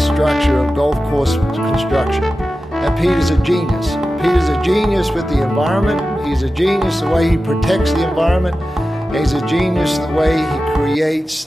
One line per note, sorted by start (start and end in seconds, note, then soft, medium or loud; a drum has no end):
0.00 0.36 D2 loud
0.00 0.42 D3 medium
0.00 1.57 A3 medium
0.00 0.24 D4 loud
0.00 0.47 D4 medium
0.00 0.17 F#4 medium
0.00 1.26 A4 medium
0.00 0.22 D5 medium
0.00 0.65 E5 medium
0.00 0.17 F#5 medium
0.00 calabash click soft
0.10 0.82 G4 medium
0.10 calabash click medium
0.26 0.72 D4 loud
0.43 0.85 D2 medium
0.43 0.97 D3 medium
0.43 calabash thump medium
0.43 calabash click soft
0.69 calabash click soft
0.76 2.44 D4 medium
0.76 2.12 F#4 medium
0.92 1.20 A1 medium
0.92 1.26 A3 medium
0.92 calabash thump medium
0.92 calabash click medium
1.09 2.20 D5 medium
1.09 calabash click soft
1.18 calabash click soft
1.25 1.39 E2 medium
1.25 1.95 A2 medium
1.25 1.42 B3 medium
1.25 2.12 F#5 medium
1.41 1.69 A2 medium
1.41 1.58 C#4 medium
1.41 calabash thump medium
1.41 calabash click soft
1.50 calabash click soft
1.57 3.52 A3 medium
1.57 1.90 E4 loud
1.57 2.61 E5 medium
1.73 1.87 A2 medium
1.73 calabash click medium
1.90 2.32 D2 loud
1.90 2.38 D3 medium
1.90 2.07 F#4 loud
1.90 3.22 A4 medium
1.90 calabash thump medium
1.90 calabash click soft
2.05 2.21 G4 loud
2.05 2.77 G4 medium
2.05 calabash click medium
2.21 2.29 A4 loud
2.21 calabash click soft
2.31 calabash click soft
2.38 2.81 D2 medium
2.38 2.93 D3 medium
2.38 2.54 F#4 loud
2.38 calabash thump medium
2.56 calabash click soft
2.63 calabash click soft
2.71 3.10 D4 medium
2.71 3.02 E4 medium
2.71 4.08 F#4 medium
2.87 3.16 A1 medium
2.87 calabash thump medium
2.87 calabash click medium
3.04 3.35 C#4 loud
3.04 3.92 C#5 medium
3.12 calabash click soft
3.20 3.35 E2 medium
3.20 3.91 A2 medium
3.20 4.08 F#5 medium
3.20 calabash click soft
3.37 3.65 A2 loud
3.37 3.53 C#4 medium
3.37 calabash thump medium
3.37 calabash click soft
3.46 calabash click medium
3.52 5.49 A3 medium
3.52 4.56 E5 medium
3.52 calabash click soft
3.69 3.83 A2 medium
3.69 3.89 E4 medium
3.69 calabash click medium
3.85 4.27 D2 loud
3.85 4.34 D3 medium
3.85 4.19 D4 loud
3.85 5.17 A4 medium
3.85 calabash thump medium
3.95 calabash click soft
4.02 4.40 G3 medium
4.02 calabash click medium
4.20 4.69 F#4 loud
4.20 calabash click soft
4.28 calabash click medium
4.34 4.76 D2 medium
4.34 4.89 D3 medium
4.34 calabash thump medium
4.34 calabash click soft
4.61 calabash click medium
4.67 6.36 D4 medium
4.67 6.04 F#4 medium
4.67 4.84 A4 loud
4.84 5.12 A1 medium
4.84 5.18 A4 medium
4.84 calabash thump medium
4.84 calabash click medium
5.00 6.11 D5 medium
5.00 calabash click soft
5.10 calabash click soft
5.16 5.31 E2 medium
5.16 5.87 A2 medium
5.16 5.37 E4 medium
5.16 6.04 F#5 medium
5.33 5.61 A2 loud
5.33 5.51 F#4 loud
5.33 calabash thump medium
5.33 calabash click soft
5.42 calabash click medium
5.49 7.47 A3 medium
5.49 6.53 E5 medium
5.65 5.80 A2 medium
5.65 5.86 E4 medium
5.65 calabash click medium
5.82 6.24 D2 medium
5.82 6.31 D3 medium
5.82 5.99 D4 loud
5.82 7.14 A4 medium
5.82 calabash thump medium
5.98 6.18 F#4 medium
5.98 6.71 G4 medium
5.98 calabash click medium
6.16 6.32 A4 medium
6.16 calabash click soft
6.24 calabash click medium
6.32 6.73 D2 medium
6.32 6.86 D3 medium
6.32 calabash thump medium
6.32 calabash click soft
6.57 calabash click soft
6.65 8.33 D4 medium
6.65 8.02 F#4 medium
6.65 6.80 F#4 medium
6.81 7.09 A1 loud
6.81 7.01 E4 loud
6.81 calabash thump medium
6.81 calabash click medium
6.97 7.17 F#4 loud
6.97 8.08 D5 medium
6.97 calabash click soft
7.07 calabash click medium
7.13 7.27 E2 medium
7.13 7.84 A2 medium
7.13 7.31 E4 medium
7.13 8.02 F#5 medium
7.29 7.57 A2 loud
7.29 calabash thump medium
7.29 calabash click soft
7.47 9.42 A3 medium
7.62 7.76 A2 medium
7.62 7.83 E4 medium
7.62 calabash click medium
7.79 8.21 D2 loud
7.79 8.27 D3 medium
7.79 7.97 D4 loud
7.79 9.11 A4 medium
7.79 calabash thump medium
7.89 calabash click soft
7.95 8.14 F#4 loud
7.95 8.67 G4 medium
7.95 calabash click medium
8.12 8.29 D4 medium
8.12 calabash click soft
8.20 calabash click soft
8.27 8.70 D2 medium
8.27 8.82 D3 medium
8.27 calabash thump medium
8.27 calabash click soft
8.53 calabash click soft
8.61 10.29 D4 medium
8.61 10.07 F#4 medium
8.76 9.05 A1 medium
8.76 9.12 E4 medium
8.76 calabash thump medium
8.76 calabash click medium
8.93 10.04 D5 medium
8.93 calabash click soft
9.02 calabash click soft
9.08 9.23 E2 medium
9.08 9.81 A2 medium
9.08 9.29 G4 medium
9.08 9.92 F#5 medium
9.25 9.54 A2 medium
9.25 9.60 F#4 medium
9.25 calabash thump medium
9.25 calabash click soft
9.35 calabash click medium
9.42 10.95 A3 medium
9.42 10.00 E5 medium
9.58 9.73 A2 medium
9.58 9.74 E4 medium
9.58 calabash click medium
9.75 10.18 D2 loud
9.75 10.26 D3 medium
9.75 10.11 D4 loud
9.75 calabash thump medium
9.92 10.64 F#5 medium
10.00 10.17 E5 medium
10.09 10.59 F#4 loud
10.09 10.26 D5 medium
10.09 calabash click soft
10.18 10.95 E5 medium
10.18 calabash click soft
10.25 10.67 D2 medium
10.25 10.80 D3 medium
10.25 10.95 D5 medium
10.25 calabash thump medium
10.35 10.95 C#5 medium
10.35 calabash click soft
10.42 10.74 B4 medium
10.50 10.67 A4 medium
10.50 calabash click soft
10.58 10.95 F#4 medium
10.58 10.95 G4 medium
10.58 10.95 A4 loud
10.67 10.82 A4 medium
10.67 calabash click soft
10.75 10.95 A1 medium
10.75 10.91 B4 medium
10.75 calabash thump medium
10.75 calabash click medium
10.83 10.95 A4 medium
10.92 10.95 B4 medium